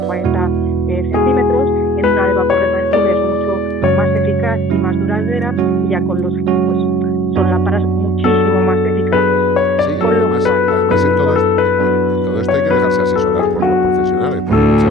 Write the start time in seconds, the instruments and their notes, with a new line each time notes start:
Already playing: tine electric piano F#2 F#3 B3 D4 F#4 D5 E5 F#5
0.03 tine electric piano B4
0.24 tine electric piano E2 B2 G#3 B3 E4 F#4
1.14 tine electric piano G#3 B3 E4 F#4, grand piano G#4
2.03 tine electric piano G#3 B3 E4 G#4, grand piano B4
2.50 grand piano C#5
2.93 tine electric piano G#3 B3 E4 G#4, grand piano D5
3.82 tine electric piano F#2 C#3 F#3 G#3 C#4 F#4, grand piano C#5
4.70 tine electric piano F#3 G#3 C#4 E4
5.58 tine electric piano F#3 G#3 C#4 F#4
6.47 tine electric piano F#3 G#3 C#4 F#4
7.35 tine electric piano F#2 F#3 B3 D4 F#4
8.24 tine electric piano F#3 B3 D4 F#4, grand piano A4
9.12 tine electric piano F#3 B3 D4 G#4, grand piano B4
9.56 grand piano C#5
9.79 grand piano D5
10.01 tine electric piano F#3 B3 D4 F#4, grand piano A4
10.45 grand piano B4
10.68 grand piano A4
10.90 tine electric piano F#2 F#3 B3 D4 E4, grand piano B4
11.36 grand piano A4
11.58 grand piano B4
11.80 tine electric piano F#3 B3 D4 F#4
12.48 grand piano C#5
12.70 tine electric piano F#3 B3 D4 F#4, grand piano B4
13.15 grand piano A4
13.39 grand piano G#4
13.59 tine electric piano F#3 B3 D4 F#4, grand piano F#4
14.50 cello section D2, tine electric piano A2 A3 D4 E4 F#4, grand piano A4